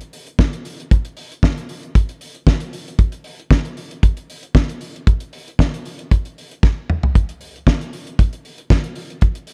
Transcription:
0.01 closed hi-hat
0.13 open hi-hat
0.27 closed hi-hat
0.39 kick, snare
0.53 closed hi-hat
0.65 open hi-hat
0.80 closed hi-hat
0.91 kick, closed hi-hat
1.05 closed hi-hat
1.17 open hi-hat
1.32 closed hi-hat
1.43 kick, snare
1.58 closed hi-hat
1.69 open hi-hat
1.83 closed hi-hat
1.95 kick, closed hi-hat
2.09 closed hi-hat
2.21 open hi-hat
2.35 closed hi-hat
2.47 kick, snare
2.60 closed hi-hat
2.73 open hi-hat
2.88 closed hi-hat
2.99 kick, closed hi-hat
3.12 closed hi-hat
3.24 open hi-hat
3.40 closed hi-hat
3.51 kick, snare
3.65 closed hi-hat
3.77 open hi-hat
3.91 closed hi-hat
4.03 kick, closed hi-hat
4.17 closed hi-hat
4.30 open hi-hat
4.43 closed hi-hat
4.55 kick, snare
4.69 closed hi-hat
4.81 open hi-hat
4.96 closed hi-hat
5.07 kick, closed hi-hat
5.20 closed hi-hat
5.33 open hi-hat
5.48 closed hi-hat
5.59 kick, snare
5.74 closed hi-hat
5.85 open hi-hat
5.99 closed hi-hat
6.11 kick, closed hi-hat
6.25 closed hi-hat
6.38 open hi-hat
6.51 closed hi-hat
6.63 kick, snare
6.90 mid tom
7.03 floor tom
7.15 kick, closed hi-hat
7.29 closed hi-hat
7.41 open hi-hat
7.56 closed hi-hat
7.67 kick, snare
7.81 closed hi-hat
7.93 open hi-hat
8.07 closed hi-hat
8.19 kick, closed hi-hat
8.33 closed hi-hat
8.45 open hi-hat
8.58 closed hi-hat
8.70 kick, snare
8.84 closed hi-hat
8.95 open hi-hat
9.10 closed hi-hat
9.21 kick, closed hi-hat
9.35 closed hi-hat
9.47 open hi-hat

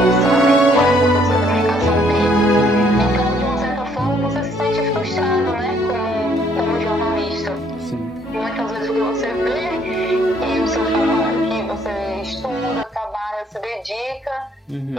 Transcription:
Already playing: B1 D3 F#3 B3 D4 F#4 B4 F#5
0.21 C#4 C#5 E5 C#6
0.74 F#1 B3 D4 B4 D5 B5
1.27 A3 A4 C#5 A5
1.81 E2 E3 G#3 B3 E4 G#4 B4 G#5
2.35 B3
2.89 B1 F#4
3.44 E4
3.70 D4
3.97 C#2 A2 E3 C#4
4.52 A2 C#4 A4
4.92 G#2 B3 G#4
5.05 F#2 A3 C#4 F#4
5.45 E2 G#3 E4
5.57 F#2 A3 B3 F#4
5.86 A3
6.11 E2 G#3 C#4 E4
6.39 B3
6.65 D4
6.93 C#4
7.72 B3
8.25 A1 E3 A3 C#4 C#5 E5 A5
8.78 C#4 A4
9.18 B3 G#4
9.30 A3 B3 F#4
9.71 G#3 E4
9.84 A3 F#4
10.11 B3
10.37 C#2 A3 C#4 E4
10.64 A3
10.91 C#4
11.17 B3
11.44 A3
11.71 G#3
11.96 A3
12.49 A#1 E3 A#3 C#4 E5 F#5 A#5

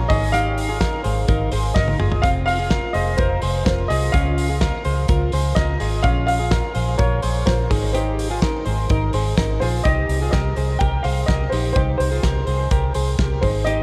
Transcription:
0.08 G#1 D#4 G#4 D#5, kick, open hi-hat
0.32 D#4 G4 F5, closed hi-hat
0.58 open hi-hat
0.69 F4 G#4
0.81 D#4 A#4, kick, snare, closed hi-hat
1.04 G#1 G#4 C5, open hi-hat
1.28 G#1 D#4 A#4, kick, closed hi-hat
1.52 G#1 G#4 C5, open hi-hat
1.74 G#1 D#4 A#4 D#5, kick, snare
1.88 high tom
2.00 G1 F4 G#4, mid tom
2.12 floor tom
2.22 F1 C4 F4 F5, kick, closed hi-hat
2.46 F5, open hi-hat
2.59 F4 G#4
2.70 F4 A#4, kick, snare, closed hi-hat
2.93 F1 G#4 C5 D#5, open hi-hat
3.17 F1 F4 A#4 C5, kick, closed hi-hat
3.42 F1 G#4 C5, open hi-hat
3.65 F1 F4 A#4 C5, kick, snare, closed hi-hat
3.88 C2 F4 G#4 D#5, open hi-hat
4.12 C#2 C#4 F4 F5, kick, closed hi-hat
4.38 open hi-hat
4.49 F4 G#4
4.61 F4 A#4, kick, snare, closed hi-hat
4.85 C#2 G#4 C5, open hi-hat
5.08 C#2 F4 A#4, kick, closed hi-hat
5.32 C#2 G#4 C5, open hi-hat
5.55 C#2 F4 A#4 D#5, kick, snare, closed hi-hat
5.80 G#1 F4 G#4, open hi-hat
6.03 A#1 C#4 F4 F5, kick, closed hi-hat
6.27 F5, open hi-hat
6.39 F4 G#4
6.51 F4 A#4, kick, snare, closed hi-hat
6.75 A#1 G#4 C5, open hi-hat
6.98 A#1 F4 A#4 C#5, kick, closed hi-hat
7.22 A#1 G#4 C5, open hi-hat
7.46 A#1 F4 A#4 C5, kick, snare, closed hi-hat
7.70 G#1 D#4 G#4, kick, open hi-hat
7.93 D#4 G4 C5, closed hi-hat
8.19 open hi-hat
8.30 F4 G#4
8.42 D#4 A#4, kick, snare, closed hi-hat
8.65 G#1 G#4 C5, open hi-hat
8.89 G#1 D#4 A#4, kick, closed hi-hat
9.13 G#1 G#4 C5, open hi-hat
9.38 G#1 D#4 A#4, kick, snare, closed hi-hat
9.60 A#1 F4 G#4 C5, open hi-hat
9.84 C2 D#4 G4 D#5, kick, closed hi-hat
10.09 C2, open hi-hat
10.21 F4 G#4
10.31 C2 G4 A#4 D#5, kick, snare, closed hi-hat
10.56 C2 G#4 C5, open hi-hat
10.79 C2 G4 A#4 G5, kick, closed hi-hat
11.03 C2 G#4 C5 F5, open hi-hat
11.26 C2 G4 A#4 D#5, kick, snare, closed hi-hat
11.50 A#1 D#4 G4 C5, open hi-hat
11.73 C2 G4 C5, kick, closed hi-hat
11.77 D#4
11.98 C2 C5, open hi-hat
12.11 F4 G#4
12.23 C2 G4 A#4, kick, snare, closed hi-hat
12.47 C2 G#4 C5, open hi-hat
12.71 C2 G4 A#4, kick, closed hi-hat
12.94 C2 G#4 C5, open hi-hat
13.19 C2 G4 A#4, kick, snare, closed hi-hat
13.41 G#1 D#4 G#4 C5, kick, open hi-hat
13.64 D#4 G4 D#5, closed hi-hat

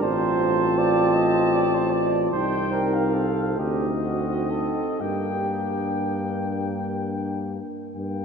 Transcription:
0.02 A1 C4 F4 C5 A5
0.78 D5
1.15 D#5
1.53 D5
1.74 C5
1.90 D5
2.32 C2 C4 D#4 C5 G5
2.72 A#4
2.94 F5
3.14 A4
3.58 D2 C4 D#4 G4 D#5
4.04 F#4
4.50 A4
5.00 G2 A#3 D4 G4 G5
7.96 G2 A#3 D4 G5

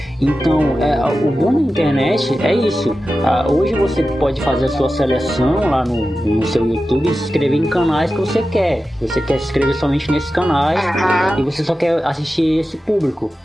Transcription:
0.06 B1
0.26 D#3 C#4 G4 C5
0.38 C2 C4 F4 G4 C5
0.59 D#3 A#3 C#4 F4 G4 A#4 C5
0.71 A#1
1.05 A#2 G#3 D4 F4 G4 G#4
1.27 A#3 F4 G4 A#4
1.39 G2
1.72 G#2 G#4 D5
1.76 D4 A#4
1.95 C4 G4 G#4 C5
2.05 A#2
2.39 G2 G3 B3 F4 G#4
2.43 B3 G4 G#4 B4
2.62 D4 G#4 B4 D5
2.72 G#2
3.05 F2 G3 B3 F4 G#4
3.09 D4 B4 D5
3.28 C4 C5
3.38 D2
3.72 C2 G3 A#3 D#4 G4 A#4
3.96 C4 D#4 G4 C5
4.06 A#1
4.39 C2 G3 A#3 D#4 A#4 D#5
4.43 C5
4.62 D4 D5
4.73 D2
5.06 D#2 C4 C5
5.10 D#4 G4
5.28 G3 A#3 D#4 A#4 C5 D#5
5.39 C2
5.61 G3 A#3 D#4
5.73 D2
5.94 A#4
6.06 E2
6.27 G#4
6.39 F2 D#3 A3 D4 A4
6.59 F2
6.72 D#2 G#4
6.95 A4
7.06 G2 D#3 A3 D4
7.30 A4
7.40 A2
7.63 G#4
7.73 A#2
7.77 A#4
7.85 G#2
7.96 F2
8.06 G#2
8.11 G#4
8.28 G#3 D4 G4 A#4
8.40 F2
8.73 D2
8.84 A#1
8.95 G#1
9.07 A#1 A#4
9.29 G#4
9.40 C2
9.62 A#4
9.72 D2
10.06 D#2 A#4
10.39 F2 G#4
10.73 G2
10.94 G#3 C4 D4 F4 G4
11.07 G#2 A#4
11.29 G#4
11.40 F2

